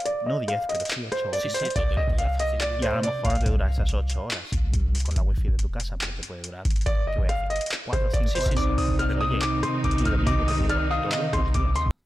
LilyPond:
<<
  \new Staff \with { instrumentName = "Grand piano" } { \time 4/4 \key c \minor \tempo 4 = 141 d''8 ees''8 f''8 ees''8 r8 c''8 d''8 c''8 | d''8 ees''8 f''8 ees''8 d''8 c''8 d''8 f''8 | r1 | r1 |
d''8 ees''8 f''8 ees''8 r8 c''8 d''8 c''8 | d'''8 ees'''8 f'''8 ees'''8 d'''8 c'''8 d'''8 f'''8 | d'''8 ees'''8 f'''8 ees'''8 r8 c'''8 d'''8 c'''8 | }
  \new Staff \with { instrumentName = "Synth pluck" } { \time 4/4 \key c \minor r1 | r1 | r1 | r1 |
r1 | d''2. r4 | ees''4 d''8 f''8 ees''2 | }
  \new Staff \with { instrumentName = "Tine electric piano" } { \time 4/4 \key c \minor r1 | r1 | r1 | r1 |
r1 | <c c' ees' c''>1~ | <c c' ees' c''>1 | }
  \new Staff \with { instrumentName = "String section" } { \clef bass \time 4/4 \key c \minor r1 | r1 | r1 | r1 |
r1 | <c ees ees'>1~ | <c ees ees'>1 | }
  \new Staff \with { instrumentName = "808-style bass" } { \clef bass \time 4/4 \key c \minor r1 | c,8 c,16 c,2 c8. c,8 | c,8. c,4 r8. c,8 c,8. ees,16 | g,,8 g,,16 f,,4.~ f,,16 r4 g,,8 |
g,,8. g,,4 r8. g,,8 g,,8. g,,16 | c,8 c,16 c,4.~ c,16 c8 c,8 c,8 | c,8. c,4 r8. c,8 c,8 ees,16 c,16 | }
  \new DrumStaff \with { instrumentName = "Drums" } \drummode { \time 4/4 hh4 <hh ss>8 hh32 hh32 hh32 hh32 hc8 <hh ss>8 hh8 <hh hho>32 hh32 hh32 hh32 | <hh bd>8. bd16 hh8 hh8 <hc hh>8 hh8 hh8 <hh bd>32 hh32 hh32 hh32 | <hh bd>8. bd16 hh8 hh8 <hc hh>8 <hh bd>8 <hh bd>8 <hh hho>32 hh32 hh32 hh32 | <hh bd>8. bd16 hh8 hh8 <hc hh>8 hh8 hh8 <hh bd>32 hh32 hh32 hh32 |
<hh bd>8. bd16 <hh ss>8 hh32 hh32 hh32 hh32 <hc hh>8 <hh bd ss>8 <hh bd>8 <hh hho>32 hh32 <hh bd>32 hh32 | <hh bd>8 hho16 bd16 <hh ss>4 <hc hh>8 <hh ss>8 \tuplet 3/2 { <hh bd>16 hh16 hh16 <hh bd>16 r16 r16 } | <hh bd>8 hho16 bd16 <hh ss>4 <hc hh>8 <hh bd ss>8 <hh bd>8 hh16 bd16 | }
>>